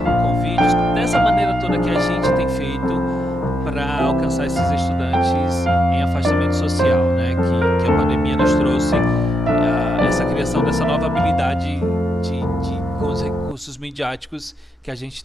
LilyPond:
<<
  \new Staff \with { instrumentName = "Grand piano" } { \time 4/4 \key f \major \tempo 4 = 108 f''4 g''4 f''4. d''8 | c''2. e''4 | f''4 g''4 f''4 d''4 | c''4. bes'8 a'4 c''4 |
d''4 e''4 d''4. e''8 | f''2. r4 | }
  \new Staff \with { instrumentName = "Grand piano" } { \clef bass \time 4/4 \key f \major bes,,4 <f d' a'>4 b,,4 <f d' gis'>4 | c,4 <f c' a'>4 c,4 <e c' g'>4 | f,4 <f c' a'>4 f,4 <f d' bes'>4 | f,4 <f c' a'>4 d,4 <f d' a'>4 |
bes,,4 <f d' a'>4 <b,, f b gis'>4 <c, e bes a'>4 | f,4 <f a a'>4 c,4 <f a a'>4 | }
>>